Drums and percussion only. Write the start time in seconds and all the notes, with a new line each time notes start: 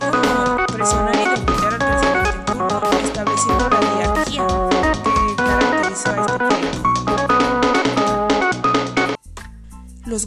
0.01 closed hi-hat
0.13 snare
0.23 snare, closed hi-hat
0.46 kick, closed hi-hat
0.68 kick, closed hi-hat
0.91 closed hi-hat
1.13 snare, closed hi-hat
1.26 closed hi-hat
1.36 closed hi-hat
1.48 snare
1.58 kick, closed hi-hat
1.70 closed hi-hat
1.81 kick, closed hi-hat
1.93 kick
2.03 snare, closed hi-hat
2.25 closed hi-hat
2.47 kick, closed hi-hat
2.70 kick, closed hi-hat
2.92 snare, closed hi-hat
3.04 snare
3.15 kick, closed hi-hat
3.27 snare
3.37 closed hi-hat
3.49 snare
3.60 closed hi-hat
3.72 snare
3.82 snare, closed hi-hat
4.04 kick, closed hi-hat
4.27 kick, closed hi-hat
4.49 closed hi-hat
4.71 snare, closed hi-hat
4.83 closed hi-hat
4.94 closed hi-hat
5.06 snare
5.16 kick, closed hi-hat
5.28 closed hi-hat
5.38 kick, closed hi-hat
5.51 kick
5.61 snare, closed hi-hat
5.84 closed hi-hat
6.06 kick, closed hi-hat
6.28 kick, closed hi-hat
6.50 snare, closed hi-hat
6.63 snare
6.73 kick, closed hi-hat
6.96 closed hi-hat
7.08 snare
7.18 closed hi-hat
7.30 snare
7.40 snare, closed hi-hat
7.63 snare, closed hi-hat
7.75 snare, closed hi-hat
7.85 snare, closed hi-hat
7.97 snare, closed hi-hat
8.07 closed hi-hat
8.30 snare, closed hi-hat
8.42 closed hi-hat
8.52 closed hi-hat
8.64 snare
8.74 snare, closed hi-hat
8.87 closed hi-hat
8.97 snare, closed hi-hat
9.09 snare